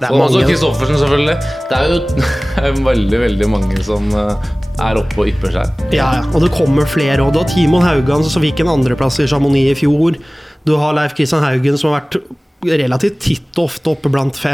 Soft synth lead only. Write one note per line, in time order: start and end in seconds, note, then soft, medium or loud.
0.40 0.75 C5 medium
0.73 1.08 D5 medium
1.07 1.76 E5 loud
1.75 2.75 C5 medium
5.79 6.14 C5 medium
6.13 7.12 D5 loud
7.13 7.49 E5 loud
7.47 8.15 G5 loud
8.49 8.84 C5 loud
8.82 9.15 D5 loud
9.16 9.51 D5 medium
9.49 9.85 C5 medium
9.83 10.84 B4 medium